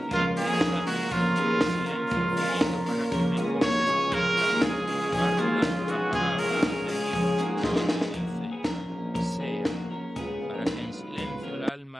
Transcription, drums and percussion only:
0.11 kick, hi-hat pedal, open hi-hat
0.36 hi-hat pedal, open hi-hat
0.61 kick, snare, hi-hat pedal, open hi-hat
0.86 hi-hat pedal, open hi-hat
1.11 kick, hi-hat pedal, open hi-hat
1.36 hi-hat pedal, open hi-hat
1.61 kick, snare, hi-hat pedal, open hi-hat
1.86 hi-hat pedal, open hi-hat
2.11 kick, hi-hat pedal, open hi-hat
2.36 hi-hat pedal, open hi-hat
2.61 kick, snare, hi-hat pedal, open hi-hat
2.86 hi-hat pedal, open hi-hat
3.12 kick, hi-hat pedal, open hi-hat
3.37 hi-hat pedal, open hi-hat
3.61 kick, snare, hi-hat pedal, open hi-hat
3.87 hi-hat pedal, open hi-hat
4.12 kick, hi-hat pedal, open hi-hat
4.37 hi-hat pedal, open hi-hat
4.62 kick, snare, hi-hat pedal, open hi-hat
4.87 hi-hat pedal, open hi-hat
5.12 kick, hi-hat pedal, open hi-hat
5.37 hi-hat pedal, open hi-hat
5.62 kick, snare, hi-hat pedal, open hi-hat
5.88 hi-hat pedal, open hi-hat
6.13 kick, hi-hat pedal, open hi-hat
6.38 hi-hat pedal, open hi-hat
6.63 kick, snare, hi-hat pedal, open hi-hat
6.88 hi-hat pedal, open hi-hat
7.13 kick, hi-hat pedal, open hi-hat
7.38 hi-hat pedal, open hi-hat
7.63 kick, snare
7.76 snare
7.89 snare
8.01 snare
8.14 kick, closed hi-hat
8.64 kick, snare, closed hi-hat
9.15 kick, closed hi-hat
9.65 kick, snare, closed hi-hat
10.16 kick, closed hi-hat
10.67 kick, snare, closed hi-hat
11.18 kick, closed hi-hat

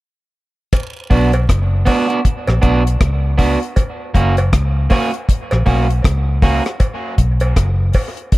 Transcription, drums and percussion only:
0.73 kick, closed hi-hat, cowbell, vibraslap
1.11 kick, open hi-hat
1.33 closed hi-hat, cowbell
1.49 kick, cross-stick, closed hi-hat
1.86 kick, open hi-hat, cowbell
2.10 closed hi-hat
2.25 kick, closed hi-hat
2.47 cross-stick, cowbell
2.63 kick, closed hi-hat
2.87 closed hi-hat
3.01 kick, cross-stick, closed hi-hat
3.39 kick, open hi-hat
3.63 closed hi-hat
3.76 kick, closed hi-hat, cowbell
4.15 kick, closed hi-hat
4.37 closed hi-hat, cowbell
4.53 kick, cross-stick, closed hi-hat
4.90 kick, open hi-hat, cowbell
5.14 closed hi-hat
5.29 kick, closed hi-hat
5.51 cross-stick, cowbell
5.66 kick, open hi-hat
5.90 closed hi-hat
6.04 kick, cross-stick, closed hi-hat
6.42 kick, open hi-hat
6.66 cross-stick, closed hi-hat
6.80 kick, closed hi-hat, cowbell
7.18 kick, closed hi-hat
7.40 closed hi-hat, cowbell
7.56 kick, cross-stick, closed hi-hat
7.93 kick, open hi-hat, cowbell
8.17 closed hi-hat
8.32 kick, closed hi-hat

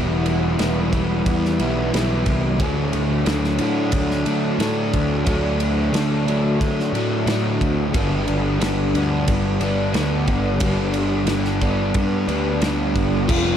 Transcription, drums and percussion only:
0.26 ride
0.59 snare, ride
0.93 kick, ride
1.26 kick, ride
1.45 snare
1.60 ride
1.94 snare, ride
2.26 kick, ride
2.60 kick, ride
2.93 ride
3.26 snare, ride
3.44 snare
3.59 ride
3.92 kick, ride
4.11 snare
4.26 ride
4.60 snare, ride
4.93 kick, ride
5.27 kick, ride
5.60 ride
5.94 snare, ride
6.28 ride
6.61 kick, ride
6.80 snare
6.95 ride
7.27 snare, ride
7.61 kick, ride
7.94 kick, ride
8.28 ride
8.61 snare, ride
8.95 ride
9.28 kick, ride
9.61 ride
9.94 snare, ride
10.28 kick, ride
10.60 kick, ride
10.94 ride
11.27 snare, ride
11.45 snare
11.61 kick, ride
11.94 kick, ride
12.29 ride
12.62 snare, ride
12.96 kick, ride
13.29 kick, crash

